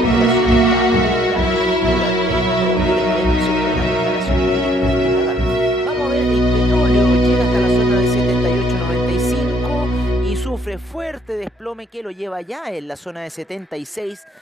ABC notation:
X:1
M:12/8
L:1/16
Q:3/8=38
K:B
V:1 name="Violin section"
e2 e2 e2 e2 e2 e2 e2 e2 e2 e2 e2 e2 | d24 |]
V:2 name="Viola section"
[FA]2 [FA]2 [FA]2 [FA]2 [FA]2 [FA]2 [FA]2 [FA]2 [FA]2 [FA]2 [FA]2 [FA]2 | F24 |]
V:3 name="Violin section"
F6 E6 D6 C3 z3 | B24 |]
V:4 name="Cello section"
A,4 G,2 F,12- F,2 z4 | B,24 |]
V:5 name="Double bass section" clef=bass
B,,,2 B,,,2 B,,,2 B,,,2 B,,,2 B,,,2 B,,,2 B,,,2 B,,,2 B,,,2 B,,,2 B,,,2 | B,,,24 |]